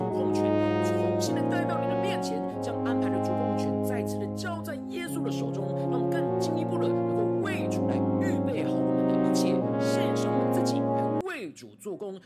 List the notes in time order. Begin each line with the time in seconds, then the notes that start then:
Already playing: F#3 G#4
0.10 G#2 G#3 D#4 F#4
0.49 F4
0.68 F#3
1.25 A#2 F3 C#4 D#4
1.67 C#4
1.86 F#3
2.51 G#2 G#3 C4
4.68 C4
5.07 C#3 F3 C#4
5.87 F4
6.27 A#2 F#4
6.47 D#4
6.66 F4
7.41 G#2 F#3 C4 D#4
7.80 C#4
8.51 C3 F#3 C4 D#4
9.61 A#2 G#3 C#4
10.35 C4
10.73 G#3 C#4
11.10 D#4